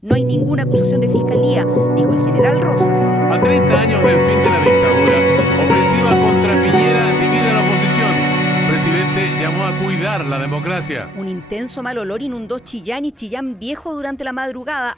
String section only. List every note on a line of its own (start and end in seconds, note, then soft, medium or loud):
0.11 3.39 B2 medium
0.11 6.69 F#3 medium
0.11 3.39 D4 medium
0.11 3.39 F#4 medium
3.42 6.70 A#2 medium
3.42 6.70 C#4 medium
3.42 6.70 F#4 medium
6.73 10.80 B2 medium
6.73 10.80 F#3 medium
6.73 10.80 D4 medium
6.73 10.80 F#4 medium